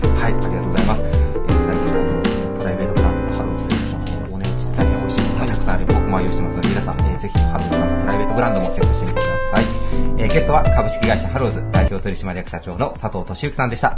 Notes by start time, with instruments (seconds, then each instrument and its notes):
0.02 analog synth bass B1, grand piano B3 D4 F4 A4, kick, closed hi-hat
0.41 shaker
0.77 analog synth bass D2, snare, closed hi-hat
0.98 grand piano B4 D5
1.13 grand piano G4 B4, kick, closed hi-hat, shaker
1.35 analog synth bass E2, grand piano F4 A4
1.48 analog synth bass E2, grand piano C4 D4 G4 G#4, kick, closed hi-hat
1.73 snare
1.85 grand piano C4 D4 G4 G#4, shaker
1.94 grand piano A#4
2.23 analog synth bass G2, grand piano G4 A#4, snare, closed hi-hat
2.60 grand piano A#4 D5, shaker
2.81 grand piano G#4 C5
2.95 analog synth bass A1, grand piano C4 D4 G4 B4, kick, closed hi-hat
3.34 shaker
3.70 analog synth bass G1, snare, closed hi-hat
4.07 closed hi-hat, shaker
4.28 analog synth bass B1
4.44 analog synth bass B1, closed hi-hat
4.78 grand piano C4 D4 G4 B4, kick, shaker
5.17 analog synth bass G#1, snare, closed hi-hat
5.53 shaker
5.87 analog synth bass A1, grand piano C4 D4 G4 A4, kick, closed hi-hat
6.27 shaker
6.63 analog synth bass C2, snare, closed hi-hat
6.99 grand piano A5, kick, shaker
7.21 analog synth bass E2
7.35 analog synth bass E2, grand piano G5, kick, closed hi-hat
7.56 grand piano G5, snare
7.70 grand piano B3 D4 G4 D5 E5, closed hi-hat, shaker
7.76 grand piano C4
8.08 grand piano D5 G5 B5
8.29 grand piano E5 G5
8.45 grand piano C5 D5 E5
8.66 grand piano B4 D5
8.80 analog synth bass A1, grand piano A4, kick, closed hi-hat
9.16 grand piano C5
9.21 closed hi-hat, shaker
9.41 analog synth bass G1
9.56 analog synth bass G1, snare, closed hi-hat
9.91 grand piano C3 G3 B3, shaker
10.29 analog synth bass A1, grand piano D5, closed hi-hat
10.65 grand piano E5, kick, shaker
10.86 analog synth bass E1
11.02 analog synth bass E1, snare, closed hi-hat
11.38 analog synth bass A1, shaker
11.74 analog synth bass A#1, grand piano E3 G#3 D4 D5, kick, closed hi-hat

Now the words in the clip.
はい、ありがとうございます。えー最後に、あの、えープライベートブランドのハローズセレクション、えーお値打ちで大変美味しいものがたくさんある、僕も愛用してますので、皆さん、えーぜひハローズさんのプライベートブランドもチェックしてみてください。えーゲストは株式会社ハローズ代表取締役社長の佐藤俊之さんでした。